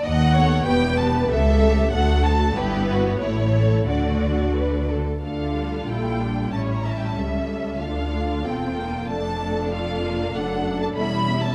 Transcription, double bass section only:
\new Staff \with { instrumentName = "Double bass section" } { \clef bass \time 2/4 \key d \major \tempo 4 = 94 dis,4 e,,4 | cis,4 d,4 | g,,4 a,,4 | d,4. r8 |
\key d \minor d,4 bes,,4 | a,,4 cis,4 | d,4 e,,4 | f,,2 |
\key d \major fis,,4 e,,4 | }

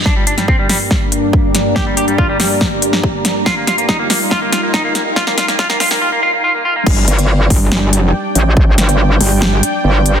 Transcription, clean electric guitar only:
\new Staff \with { instrumentName = "Clean electric guitar" } { \time 4/4 \key g \minor \tempo 4 = 141 << { d'8 d'8 c'8 r2 r8 | g'8 g'8 f'8 r2 r8 | f'8 f'8 ees'8 r8 f'8 f'8 ees'8 r8 | f'8 f'8 f'8 f'8 f'8 f'8 f'8 f'8 |
r1 | r1 | } \\ { r16 g16 r16 g16 r16 g16 g16 r2 r16 | r16 g16 r16 g16 r16 g16 g16 r2 r16 | r16 bes16 r16 bes16 r16 bes16 bes16 r8 bes16 r16 bes16 r16 bes16 bes16 r16 | r16 bes16 r16 bes16 r16 bes16 r16 bes16 r16 bes16 r16 bes16 r16 bes16 r16 bes16 |
r1 | r1 | } >> }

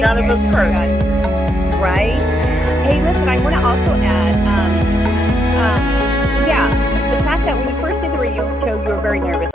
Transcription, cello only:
\new Staff \with { instrumentName = "Cello" } { \clef bass \time 4/4 \key cis \minor \tempo 4 = 126 gis2 gis8 fis4 e8 | dis2 fis8 fis4. | gis2 gis8 a8 b4 | cis'2. r4 |
r1 | }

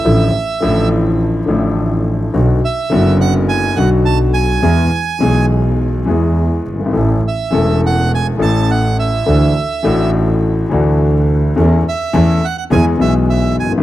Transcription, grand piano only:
\new Staff \with { instrumentName = "Grand piano" } { \clef bass \time 4/4 \key a \major \tempo 4 = 104 << { <a,, a, d f a e'>8 r8 <a,, a, d f a e'>4. <a,, a, d f a e'>4. | <b,, b, d fis b fis'>8 r8 <fis,, fis, d fis b fis'>4. <b,, b, d fis b fis'>4. | <e, e gis b gis'>8 r8 <b,, b, e gis b gis'>4. <e, e gis b gis'>4. | <a,, a, e a cis' a'>8 r8 <e,, e, e a cis' a'>4. <a,, a, e a cis' a'>4. |
<d, d e a d' fis'>8 r8 <a,, a, e a d' fis'>4. <d, d e a d' fis'>4. | <e, e a cis' a'>8 r8 <e, e a cis' a'>8 r8 <e, e gis b gis'>8 <b,, b, e gis b gis'>4. | } \\ { r1 | r1 | r2. r8 r32 fis,,32 g,,32 gis,,32 | r1 |
r1 | r2. r8 r32 fis,,32 g,,32 gis,,32 | } >> }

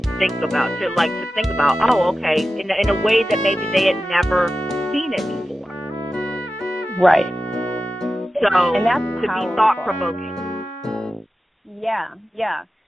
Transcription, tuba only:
\new Staff \with { instrumentName = "Tuba" } { \clef bass \time 3/4 \key d \major \tempo 4 = 128 b,,2. | e,2. | a,,4 a,,2 | d,2 b,,8 cis,8 |
d,2. | b,,2. | e,2. | fis,2 a,,4 | }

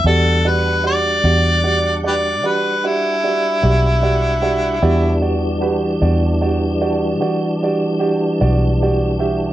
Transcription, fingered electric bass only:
\new Staff \with { instrumentName = "Fingered electric bass" } { \clef bass \time 12/8 \key e \minor \tempo 4. = 50 e,4. e,4. e4. b,,4. | e,4. e,4. e4. b,,4. | }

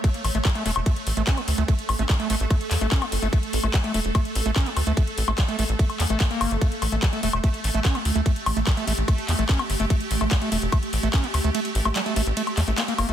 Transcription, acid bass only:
\new Staff \with { instrumentName = "Acid bass" } { \time 4/4 \tempo 4 = 146 a16 r8 a16 g16 a16 a16 r16 a16 r8 a16 cis'16 a16 r16 a16 | a16 r8 a16 g16 a16 a16 r16 a16 r8 a16 cis'16 a16 r16 a16 | a16 r8 a16 g16 a16 a16 r16 a16 r8 a16 cis'16 a16 r16 a16 | a16 r8 a16 g16 a16 a16 r16 a16 r8 a16 a16 bes8 a16 |
a16 r8 a16 g16 a16 a16 r16 a16 r8 a16 cis'16 a16 r16 a16 | a16 r8 a16 g16 a16 a16 r16 a16 r8 a16 cis'16 a16 r16 a16 | a16 r8 a16 g16 a16 a16 r16 a16 r8 a16 cis'16 a16 r16 a16 | a16 r8 a16 g16 a16 a16 r16 a16 r16 a16 a16 bes16 bes16 bes16 a16 | }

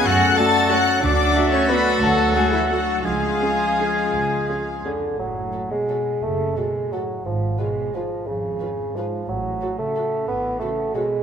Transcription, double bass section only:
\new Staff \with { instrumentName = "Double bass section" } { \clef bass \time 3/4 \key fis \minor \tempo 4 = 177 fis,4 r2 | d,4 r2 | d,4 r2 | cis,4 r2 |
cis,4 r2 | fis,,4 r2 | fis,,4 r2 | gis,,4 r2 |
gis,,4 r2 | a,,4 r2 | a,,4 r2 | }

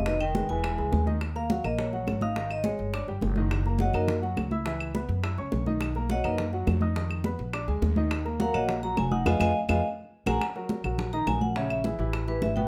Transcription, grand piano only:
\new Staff \with { instrumentName = "Grand piano" } { \time 4/4 \key ees \minor \tempo 4 = 209 <ees ees' ees''>4 <aes aes' ces''>8 <aes aes' ces''>4 <gis gis' b'>4 <ees ees' ees''>8 | r8 <bes bes' bes''>8 <ges ges' ges''>8 <bes bes' bes''>4 <ges ges' ges''>4 <ees' ees'' ees'''>8 | <ees ees' ees''>4 <aes aes' aes''>4 <d' d'' d'''>8 <g g' g''>4 <ees ees' ees''>8~ | <ees ees' ees''>8 <bes bes' bes''>8 <ges ges' ges''>8 <bes bes' bes''>4 <ges ges' ges''>4 <fes' fes'' fes'''>8 |
<fes fes' fes''>4 <ces' ces'' ces'''>4 <fes' fes'' fes'''>8 <des' des'' des'''>4 <ees ees' ees''>8~ | <ees ees' ees''>8 <ais ais' ais''>8 <fis fis' fis''>8 <ais ais' ais''>4 <fis fis' fis''>4 <dis' dis'' dis'''>8 | <dis dis' dis''>4 <b b' b''>4 <d' d'' d'''>8 <aes aes' aes''>4 <ees ees' ees''>8~ | <ees ees' ees''>8 <bes bes' bes''>8 <ges ges' ges''>8 <bes bes' bes''>4 <ges ges' ges''>4 <ees' ees'' ees'''>8 |
<f' aes' ces''>8 <f' aes' ces''>8 r8 <f' aes' ces''>8 r4. <ges' aes' bes'>8 | r8 <ges ges' bes'>4 <ges ges' bes'>4 <ees ees' ees''>8 <ges ges' bes'>4 | <des des' des''>4 <fes fes' aes'>8 <fes fes' g'>4 <e e' g'>4 <b, b b'>8 | }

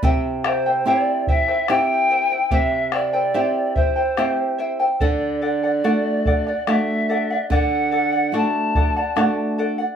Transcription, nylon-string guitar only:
\new Staff \with { instrumentName = "Nylon-string guitar" } { \time 3/4 \key c \lydian \tempo 4 = 72 c4 <c' e' g'>4 <c' e' g'>4 | c4 <c' e' g'>4 <c' e' g'>4 | d4 <a d' fis'>4 <a d' fis'>4 | d4 <a d' fis'>4 <a d' fis'>4 | }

